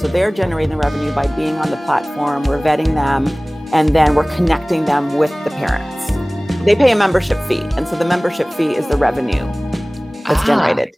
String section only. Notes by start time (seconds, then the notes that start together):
Already playing: A#4 D5 F5
0.82 D#4 B4 G#5
4.07 G4 F5 A#5
7.30 D#4 B4 G#5